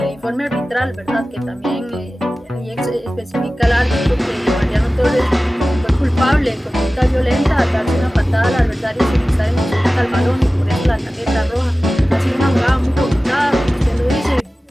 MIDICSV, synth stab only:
0, 0, Header, 1, 2, 480
1, 0, Start_track
1, 0, Tempo, 566038
1, 1155, Time_signature, 4, 2, 24, 8
1, 12215, End_track
2, 0, Start_track
2, 0, Title_t, "Synth stab"
2, 0, Program_c, 0, 62
2, 196, Note_on_c, 0, 47, 82
2, 433, Note_on_c, 0, 50, 89
2, 435, Note_on_c, 0, 54, 82
2, 437, Note_on_c, 0, 59, 84
2, 440, Note_on_c, 0, 62, 94
2, 536, Note_off_c, 0, 50, 0
2, 537, Note_off_c, 0, 54, 0
2, 538, Note_off_c, 0, 59, 0
2, 539, Note_off_c, 0, 62, 0
2, 558, Note_off_c, 0, 47, 0
2, 676, Note_on_c, 0, 42, 86
2, 914, Note_on_c, 0, 50, 83
2, 916, Note_on_c, 0, 54, 80
2, 918, Note_on_c, 0, 59, 79
2, 921, Note_on_c, 0, 61, 93
2, 1016, Note_off_c, 0, 50, 0
2, 1018, Note_off_c, 0, 54, 0
2, 1018, Note_off_c, 0, 59, 0
2, 1020, Note_off_c, 0, 61, 0
2, 1038, Note_off_c, 0, 42, 0
2, 1157, Note_on_c, 0, 47, 82
2, 1392, Note_on_c, 0, 50, 83
2, 1395, Note_on_c, 0, 54, 81
2, 1397, Note_on_c, 0, 59, 78
2, 1400, Note_on_c, 0, 61, 94
2, 1495, Note_off_c, 0, 50, 0
2, 1497, Note_off_c, 0, 54, 0
2, 1498, Note_off_c, 0, 59, 0
2, 1500, Note_off_c, 0, 61, 0
2, 1519, Note_off_c, 0, 47, 0
2, 1636, Note_on_c, 0, 42, 79
2, 1872, Note_on_c, 0, 50, 82
2, 1875, Note_on_c, 0, 54, 77
2, 1877, Note_on_c, 0, 59, 75
2, 1880, Note_on_c, 0, 62, 95
2, 1976, Note_off_c, 0, 50, 0
2, 1977, Note_off_c, 0, 54, 0
2, 1978, Note_off_c, 0, 59, 0
2, 1980, Note_off_c, 0, 62, 0
2, 1998, Note_off_c, 0, 42, 0
2, 2116, Note_on_c, 0, 47, 85
2, 2353, Note_on_c, 0, 50, 88
2, 2355, Note_on_c, 0, 54, 78
2, 2357, Note_on_c, 0, 59, 83
2, 2359, Note_on_c, 0, 61, 98
2, 2456, Note_off_c, 0, 50, 0
2, 2457, Note_off_c, 0, 54, 0
2, 2458, Note_off_c, 0, 59, 0
2, 2459, Note_off_c, 0, 61, 0
2, 2478, Note_off_c, 0, 47, 0
2, 2597, Note_on_c, 0, 42, 80
2, 2832, Note_on_c, 0, 50, 86
2, 2834, Note_on_c, 0, 54, 79
2, 2837, Note_on_c, 0, 59, 78
2, 2840, Note_on_c, 0, 61, 95
2, 2935, Note_off_c, 0, 50, 0
2, 2937, Note_off_c, 0, 54, 0
2, 2938, Note_off_c, 0, 59, 0
2, 2939, Note_off_c, 0, 61, 0
2, 2959, Note_off_c, 0, 42, 0
2, 3313, Note_on_c, 0, 50, 85
2, 3315, Note_on_c, 0, 54, 78
2, 3317, Note_on_c, 0, 57, 78
2, 3320, Note_on_c, 0, 61, 97
2, 3416, Note_off_c, 0, 50, 0
2, 3417, Note_off_c, 0, 54, 0
2, 3418, Note_off_c, 0, 57, 0
2, 3420, Note_off_c, 0, 61, 0
2, 3792, Note_on_c, 0, 50, 88
2, 3796, Note_on_c, 0, 54, 82
2, 3798, Note_on_c, 0, 57, 82
2, 3801, Note_on_c, 0, 61, 98
2, 3896, Note_off_c, 0, 50, 0
2, 3897, Note_off_c, 0, 54, 0
2, 3899, Note_off_c, 0, 57, 0
2, 3900, Note_off_c, 0, 61, 0
2, 4272, Note_on_c, 0, 50, 92
2, 4275, Note_on_c, 0, 54, 81
2, 4278, Note_on_c, 0, 57, 82
2, 4280, Note_on_c, 0, 62, 99
2, 4376, Note_off_c, 0, 50, 0
2, 4377, Note_off_c, 0, 54, 0
2, 4378, Note_off_c, 0, 57, 0
2, 4380, Note_off_c, 0, 62, 0
2, 4752, Note_on_c, 0, 50, 86
2, 4755, Note_on_c, 0, 54, 81
2, 4757, Note_on_c, 0, 57, 81
2, 4759, Note_on_c, 0, 61, 97
2, 4856, Note_off_c, 0, 50, 0
2, 4857, Note_off_c, 0, 54, 0
2, 4858, Note_off_c, 0, 57, 0
2, 4859, Note_off_c, 0, 61, 0
2, 5232, Note_on_c, 0, 52, 84
2, 5234, Note_on_c, 0, 56, 81
2, 5237, Note_on_c, 0, 59, 77
2, 5239, Note_on_c, 0, 62, 97
2, 5335, Note_off_c, 0, 52, 0
2, 5337, Note_off_c, 0, 56, 0
2, 5338, Note_off_c, 0, 59, 0
2, 5339, Note_off_c, 0, 62, 0
2, 5712, Note_on_c, 0, 52, 89
2, 5715, Note_on_c, 0, 56, 80
2, 5717, Note_on_c, 0, 59, 81
2, 5720, Note_on_c, 0, 62, 95
2, 5815, Note_off_c, 0, 52, 0
2, 5817, Note_off_c, 0, 56, 0
2, 5818, Note_off_c, 0, 59, 0
2, 5819, Note_off_c, 0, 62, 0
2, 6191, Note_on_c, 0, 52, 94
2, 6194, Note_on_c, 0, 56, 85
2, 6195, Note_on_c, 0, 59, 82
2, 6198, Note_on_c, 0, 62, 97
2, 6295, Note_off_c, 0, 52, 0
2, 6296, Note_off_c, 0, 56, 0
2, 6297, Note_off_c, 0, 59, 0
2, 6298, Note_off_c, 0, 62, 0
2, 6672, Note_on_c, 0, 52, 89
2, 6674, Note_on_c, 0, 56, 83
2, 6677, Note_on_c, 0, 59, 82
2, 6679, Note_on_c, 0, 61, 98
2, 6775, Note_off_c, 0, 52, 0
2, 6777, Note_off_c, 0, 56, 0
2, 6778, Note_off_c, 0, 59, 0
2, 6779, Note_off_c, 0, 61, 0
2, 7152, Note_on_c, 0, 52, 90
2, 7155, Note_on_c, 0, 54, 81
2, 7158, Note_on_c, 0, 57, 77
2, 7159, Note_on_c, 0, 61, 93
2, 7255, Note_off_c, 0, 52, 0
2, 7257, Note_off_c, 0, 54, 0
2, 7258, Note_off_c, 0, 57, 0
2, 7259, Note_off_c, 0, 61, 0
2, 7632, Note_on_c, 0, 52, 86
2, 7635, Note_on_c, 0, 54, 79
2, 7638, Note_on_c, 0, 57, 81
2, 7640, Note_on_c, 0, 61, 95
2, 7736, Note_off_c, 0, 52, 0
2, 7737, Note_off_c, 0, 54, 0
2, 7738, Note_off_c, 0, 57, 0
2, 7739, Note_off_c, 0, 61, 0
2, 8113, Note_on_c, 0, 52, 88
2, 8115, Note_on_c, 0, 54, 83
2, 8118, Note_on_c, 0, 57, 80
2, 8121, Note_on_c, 0, 61, 104
2, 8216, Note_off_c, 0, 52, 0
2, 8217, Note_off_c, 0, 54, 0
2, 8219, Note_off_c, 0, 57, 0
2, 8220, Note_off_c, 0, 61, 0
2, 8593, Note_on_c, 0, 52, 85
2, 8595, Note_on_c, 0, 54, 79
2, 8598, Note_on_c, 0, 57, 80
2, 8600, Note_on_c, 0, 59, 94
2, 8696, Note_off_c, 0, 52, 0
2, 8697, Note_off_c, 0, 54, 0
2, 8698, Note_off_c, 0, 57, 0
2, 8699, Note_off_c, 0, 59, 0
2, 9073, Note_on_c, 0, 52, 85
2, 9075, Note_on_c, 0, 54, 81
2, 9078, Note_on_c, 0, 57, 80
2, 9081, Note_on_c, 0, 59, 100
2, 9176, Note_off_c, 0, 52, 0
2, 9177, Note_off_c, 0, 54, 0
2, 9178, Note_off_c, 0, 57, 0
2, 9180, Note_off_c, 0, 59, 0
2, 9552, Note_on_c, 0, 52, 86
2, 9554, Note_on_c, 0, 54, 80
2, 9557, Note_on_c, 0, 57, 79
2, 9559, Note_on_c, 0, 61, 97
2, 9655, Note_off_c, 0, 52, 0
2, 9657, Note_off_c, 0, 54, 0
2, 9658, Note_off_c, 0, 57, 0
2, 9659, Note_off_c, 0, 61, 0
2, 10033, Note_on_c, 0, 52, 89
2, 10035, Note_on_c, 0, 54, 78
2, 10038, Note_on_c, 0, 57, 80
2, 10041, Note_on_c, 0, 61, 97
2, 10136, Note_off_c, 0, 52, 0
2, 10137, Note_off_c, 0, 54, 0
2, 10138, Note_off_c, 0, 57, 0
2, 10140, Note_off_c, 0, 61, 0
2, 10512, Note_on_c, 0, 52, 89
2, 10514, Note_on_c, 0, 54, 80
2, 10517, Note_on_c, 0, 57, 83
2, 10520, Note_on_c, 0, 61, 100
2, 10616, Note_off_c, 0, 52, 0
2, 10617, Note_off_c, 0, 54, 0
2, 10618, Note_off_c, 0, 57, 0
2, 10619, Note_off_c, 0, 61, 0
2, 10993, Note_on_c, 0, 50, 88
2, 10996, Note_on_c, 0, 54, 81
2, 10998, Note_on_c, 0, 57, 78
2, 11000, Note_on_c, 0, 61, 94
2, 11096, Note_off_c, 0, 50, 0
2, 11097, Note_off_c, 0, 54, 0
2, 11098, Note_off_c, 0, 57, 0
2, 11100, Note_off_c, 0, 61, 0
2, 11472, Note_on_c, 0, 50, 84
2, 11475, Note_on_c, 0, 54, 83
2, 11477, Note_on_c, 0, 57, 81
2, 11479, Note_on_c, 0, 61, 95
2, 11576, Note_off_c, 0, 50, 0
2, 11577, Note_off_c, 0, 54, 0
2, 11578, Note_off_c, 0, 57, 0
2, 11579, Note_off_c, 0, 61, 0
2, 11953, Note_on_c, 0, 50, 89
2, 11956, Note_on_c, 0, 54, 83
2, 11958, Note_on_c, 0, 57, 79
2, 11960, Note_on_c, 0, 61, 98
2, 12056, Note_off_c, 0, 50, 0
2, 12057, Note_off_c, 0, 54, 0
2, 12058, Note_off_c, 0, 57, 0
2, 12060, Note_off_c, 0, 61, 0
2, 12215, End_track
0, 0, End_of_file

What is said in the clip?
el informe arbitral, ¿verdad? Que también eh, ahí especifica el árbitro que Mariano Torres fue culpable de conducta violenta al darse una patada al adversario sin estar en disputa al balón y por eso la tarjeta roja. Ha sido una jugada muy comentada, como usted lo dice,